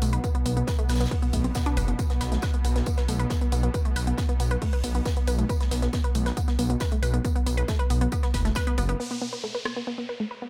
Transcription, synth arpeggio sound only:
0.02 A3
0.13 B4
0.24 B3
0.35 B3
0.46 B3
0.57 B3
0.68 B4
0.79 A3
0.89 B4
1.00 B3
1.11 B3
1.22 B3
1.33 A3
1.44 C4
1.55 B3
1.66 D4
1.77 B4
1.88 B3
1.99 B3
2.10 B3
2.21 B4
2.32 A3
2.43 B4
2.54 B3
2.65 B3
2.76 B3
2.87 B3
2.98 B4
3.09 A3
3.19 B4
3.30 B3
3.41 B3
3.52 B3
3.63 B3
3.74 B4
3.85 A3
3.96 B4
4.07 B3
4.18 B3
4.29 B3
4.40 B3
4.51 B4
4.62 A3
4.73 B4
4.84 B3
4.95 B3
5.06 B3
5.17 B3
5.28 B4
5.39 A3
5.50 B4
5.61 B3
5.71 B3
5.82 B3
5.93 B3
6.04 B4
6.15 A3
6.26 B4
6.37 B3
6.48 B3
6.59 B3
6.70 B3
6.81 B4
6.92 A3
7.03 B4
7.14 B3
7.24 B3
7.36 B3
7.46 B3
7.57 B4
7.68 A3
7.79 B4
7.90 B3
8.01 B3
8.12 B3
8.23 B3
8.34 B4
8.45 A3
8.56 B4
8.67 B3
8.78 B3
8.89 B3
9.00 B3
9.11 B3
9.22 B3
9.33 B4
9.44 A3
9.55 B4
9.65 B3
9.76 B3
9.87 B3
9.98 B3
10.09 B4
10.20 A3
10.31 B4
10.42 B3

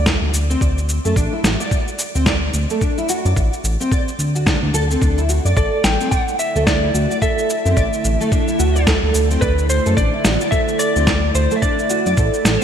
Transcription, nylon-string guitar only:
Already playing: D5
0.50 C4
0.61 D5
1.05 A3
1.16 D4
1.33 E4
1.44 F#4
1.60 D5
2.15 C4
2.26 D5
2.70 A3
2.81 D4
2.98 E4
3.09 F#4
3.25 D5
3.80 C4
3.91 D5
4.35 F#4
4.46 D4
4.63 D4
4.74 A4
4.90 C4
5.01 D4
5.18 E4
5.29 F#4
5.45 D5
5.56 A4
6.00 C4
6.12 D5
6.55 A3
6.67 D4
6.83 E4
6.94 F#4
7.11 D5
7.21 A4
7.65 C4
7.77 D5
8.20 A3
8.32 D4
8.48 E4
8.59 F#4
8.76 D5
8.87 A4
9.31 C4
9.42 D5
9.86 A3
9.97 D4
10.13 E4
10.24 F#4
10.41 D5
10.52 A4
10.96 C4
11.07 D5
11.51 A3
11.62 D4
11.79 E4
11.90 F#4
12.06 D5
12.18 A4

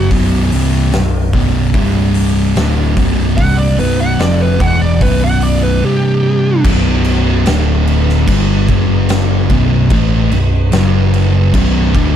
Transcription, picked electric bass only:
0.11 B0
0.53 C1
0.94 B0
1.33 B0
1.74 C1
2.57 D1
2.97 B0
3.38 C1
3.80 B0
4.19 F1
4.60 E1
5.01 B0
6.65 B0
7.47 D1
8.28 G1
8.69 F#1
9.50 B0
9.91 A1
10.32 B0
10.73 F#1
11.54 B0
11.95 D1

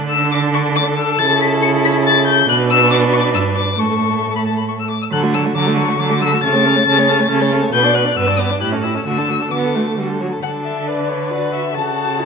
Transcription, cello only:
Already playing: D3
1.20 C#3
2.49 B2
3.35 G2
3.79 A2
5.11 D3
5.56 D3
5.99 D3
6.44 C#3
6.87 C#3
7.30 C#3
7.73 B2
8.17 G2
8.61 A2
9.06 D3
9.52 D3
9.98 D3
10.44 D3
11.75 C#3

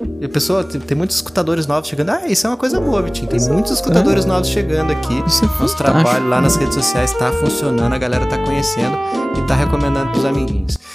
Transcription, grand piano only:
0.00 A#3 D#4
0.04 F4 G4 D5
2.70 A#3 F4 G4
2.76 A4 C#5
3.27 G4 C#5
3.41 A#4 D#5
3.75 C5 F5
3.95 C#5 G5
4.05 C4 E4
4.09 G4 A#4 C#5
6.43 A#3 D#4 F4 G4 D5
7.44 A#3 D#4 F4 G4 A#4
9.12 A#3 C4 C#4 E4
9.16 G4
10.13 A#3 C4 C#4 E4 G4

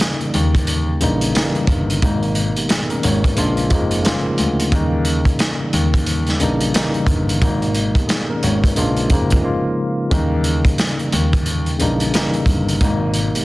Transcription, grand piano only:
0.34 D#2
1.02 A#1
1.68 G1
2.03 G#1
3.04 G#1
3.38 A#1
3.71 F#1
4.39 D2
4.72 D#2
5.73 D#2
6.41 A#1
7.07 G1
7.42 G#1
8.43 G#1
8.77 A#1
9.10 F#1
10.12 D#2
11.13 D#2
11.80 A#1
12.46 G1
12.81 G#1

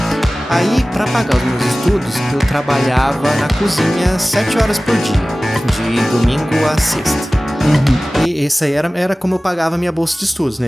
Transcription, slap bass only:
Already playing: A1
0.11 muted slap bass stroke
0.24 D2
0.51 B2
0.77 B1
1.05 B2
1.20 muted slap bass stroke
1.33 B1
1.60 B2
1.88 B1
2.15 B2
2.29 muted slap bass stroke
2.42 B1
2.69 B2
2.97 A1
3.24 A2
3.51 A1
3.78 A2
4.05 A1
4.33 A2
4.47 muted slap bass stroke
4.60 A1
4.87 A2
5.14 A1
5.42 A2
5.57 muted slap bass stroke
5.69 A1
5.96 A2
6.24 A1
6.51 A2
6.65 muted slap bass stroke
6.78 A1
7.05 D2
7.33 D2
7.60 A1
7.88 D2
8.15 A1

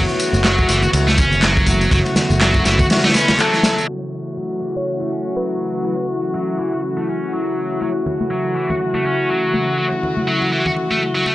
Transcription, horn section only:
Already playing: A3 E4 F#4
0.94 A3 E4 F#4
1.68 A3 E4 F#4
1.92 A3 E4 F#4
2.90 A3 E4 F#4
3.15 A3 E4 B4
3.39 A3 E4 A4
3.88 A3 E4 F#4
7.82 A3 E4 F#4

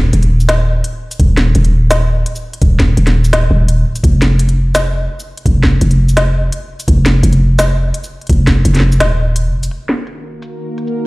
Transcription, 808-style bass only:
Already playing: D#1
0.13 D#1
1.20 D#1
1.55 D#1
2.62 D#1
2.97 D#1
3.51 D#1
4.04 F1
5.46 F1
5.81 F1
6.88 F1
7.23 F1
8.30 F1
8.65 F1
9.01 D#1
9.45 F1

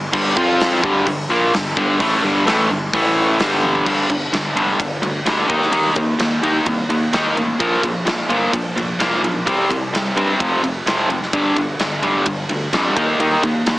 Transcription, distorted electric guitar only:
0.12 G2 D3 G3
0.36 F3 C4 F4
0.83 G2 D3 G3
1.07 G2 D3
1.30 A#2 F3 A#3
1.54 G2 D3
1.77 G2 D3 G3
2.00 A2 E3 A3
2.23 G2 D3 G3
2.46 A2 E3 A3
2.70 G2 D3
2.94 A2 E3 A3
3.40 G2 D3 G3
3.86 G2 D3 G3
4.10 G2 D3
4.33 G2 D3
4.56 G2 D3 G3
4.79 G2 D3
5.02 G2 D3
5.26 G2 D3 G3
5.48 D#3 A#3 D#4
5.72 D#3 A#3 D#4
5.95 D#3 A#3
6.19 D#3 A#3
6.43 D#3 A#3 D#4
6.67 D#3 A#3
6.89 D#3 A#3
7.13 D#3 A#3 D#4
7.37 D#3 A#3
7.59 A#2 F3 A#3
7.82 A#2 F3
8.05 A#2 F3
8.29 A#2 F3 A#3
8.53 A#2 F3
8.76 A#2 F3
8.99 A#2 F3 A#3
9.24 A#2 F3
9.47 C3 G3 C4
9.71 C3 G3
9.94 C3 G3
10.17 C3 G3 C4
10.40 F2 C3 F3
10.63 F2 C3
10.86 F2 C3 F3
11.10 F2 C3
11.33 G2 D3 G3
11.57 G2 D3
11.80 G2 D3
12.02 G2 D3 G3
12.26 G2 D3
12.49 G2 D3
12.73 G2 D3 G3
12.96 D#3 A#3 D#4
13.20 D#3 A#3 D#4
13.43 D#3 A#3
13.67 D#3 A#3

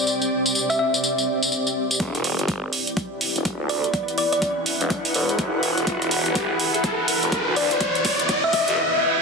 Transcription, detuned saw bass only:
2.00 E1
2.39 G1
3.36 E1
3.60 D2
4.81 E1
5.14 E1
5.39 F#1
5.63 E1
5.87 E1
6.26 G1
7.23 E1
7.47 D2
8.68 E1

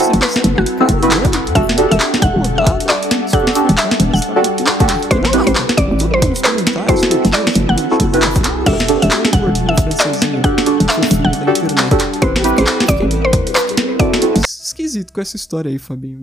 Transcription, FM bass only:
0.13 F#1
0.44 F#1
0.58 F#1
0.89 F#1
1.47 F#2
1.55 E1
1.91 E1
2.22 E1
2.36 E1
2.66 B1
3.69 E1
4.00 E1
4.13 E1
5.11 A1
5.47 A1
5.78 A1
5.91 A1
6.22 E2
7.25 F#1
7.55 F#1
7.69 F#1
8.00 F#1
8.36 C2
8.66 E1
9.02 E1
9.33 E1
9.47 E1
9.77 B1
10.80 E1
11.11 E1
11.25 E1
12.22 A1
12.58 A1
12.89 A1
13.02 A1
13.33 E2
14.36 F#1

